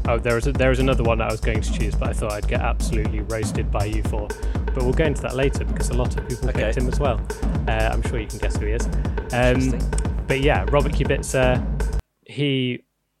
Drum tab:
HH |x-oxx-oxx-oxx-ox|x-oxx-oxx-oxx-ox|x-oxx-oxx-oxx-ox|x-oxx-oxx-oxx-ox|
SD |----------------|----------------|--r--r--r--r--r-|-r--r--r--r--r--|
T2 |------o------o--|------o----o----|------o------o--|------o----o----|
BD |o---o---o---o---|o---o---o---o---|o---o---o---o---|o---o---o---o---|

HH |x-oxx-oxx-oxx-ox|x-oxx-oxx-oox-ox|
SD |r--r--r--r--r--r|--r--r--r--r--r-|
T2 |------o------o--|------o----oo---|
BD |o---o---o---o---|o---o---o---o---|